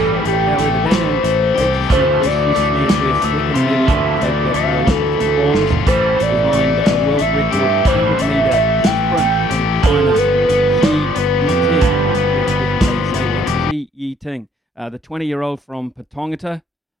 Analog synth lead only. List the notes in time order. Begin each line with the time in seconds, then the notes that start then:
0.27 G4
0.60 G4
0.85 B4
0.94 C5
1.92 C5
2.26 D5
2.90 D5
3.24 E5
3.90 E5
4.24 D5
4.56 F5
4.89 A4
5.88 C5
6.22 D5
6.88 D5
7.21 E5
7.87 C5
8.21 E5
8.53 E5
8.86 G5
9.86 A4
10.18 B4
10.84 D5
11.18 B4
11.83 B4